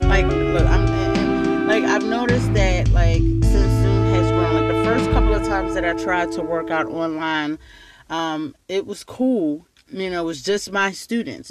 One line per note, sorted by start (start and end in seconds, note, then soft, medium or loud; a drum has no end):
0.00 0.51 C#2 medium
0.00 0.30 C#4 medium
0.00 0.21 F#4 medium
0.00 0.31 F#4 loud
0.00 kick medium
0.00 closed hi-hat medium
0.29 0.54 D#4 medium
0.29 0.58 E4 medium
0.29 0.58 G#4 medium
0.29 closed hi-hat medium
0.57 0.83 A1 medium
0.57 2.85 E4 medium
0.57 2.84 G4 loud
0.57 0.83 G4 medium
0.57 kick loud
0.57 closed hi-hat medium
0.87 1.11 G4 medium
0.87 closed hi-hat medium
1.15 1.39 C4 medium
1.15 snare loud
1.15 closed hi-hat medium
1.44 1.67 D4 medium
1.44 snare soft
1.44 closed hi-hat medium
1.72 1.96 C4 medium
1.72 closed hi-hat medium
2.01 2.47 E4 medium
2.01 closed hi-hat medium
2.29 2.53 A1 medium
2.29 snare loud
2.29 closed hi-hat medium
2.57 2.81 A2 medium
2.57 3.04 G4 medium
2.57 kick medium
2.57 snare soft
2.57 closed hi-hat medium
2.86 3.11 G1 medium
2.86 kick medium
2.86 closed hi-hat medium
3.14 3.39 A1 medium
3.14 3.37 E4 medium
3.14 kick medium
3.14 closed hi-hat medium
3.42 7.71 A1 medium
3.42 7.71 A3 medium
3.42 7.01 E4 medium
3.42 7.01 A4 medium
3.42 kick loud
3.42 crash medium
3.47 7.73 C4 medium
3.51 7.75 E4 medium
3.51 7.77 A4 medium
4.84 snare medium
4.98 snare medium
5.12 kick medium